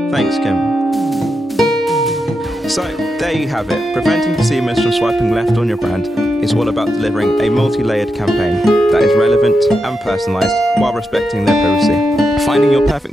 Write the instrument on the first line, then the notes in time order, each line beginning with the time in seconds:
steel-string acoustic guitar
Already playing: F3 D4
0.16 D#3 C#4 D#4 G4
1.21 D#3
1.59 A#4
2.28 D#3
2.64 D#4
2.99 D#4
3.34 D#3
3.70 F4
4.05 D#4
4.38 A#2 F4
4.77 F4
5.48 A#2
5.82 D4
6.17 D4
6.50 A#2
6.86 F4
7.22 G#4
7.56 A#2
8.27 F4
8.64 A#3 G#4
9.01 C#5
9.70 A#3 F5
10.07 A#4
10.41 F5
10.77 A#3
11.14 A#4
11.47 D4
11.82 A#3
12.18 D4
12.55 G#4
12.88 D#3